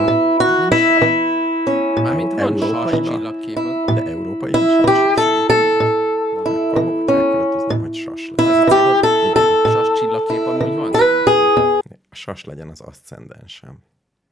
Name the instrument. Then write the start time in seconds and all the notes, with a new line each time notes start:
steel-string acoustic guitar
Already playing: E4
0.08 A2
0.40 F#4
0.72 E4
1.02 E3
1.67 C#4
1.97 A2
2.62 E4
2.93 E3
3.56 E4
3.88 A2
4.54 E4
4.84 E3 G4
5.17 A4
5.50 A4
5.80 A2
6.46 E4
6.76 E3
7.08 C#4
7.70 A2
8.39 E4
8.67 E3 G4
9.03 A4
9.36 A4
9.65 A2
10.30 E4
10.61 E3
10.94 G4 B4
11.27 G#4
11.57 E2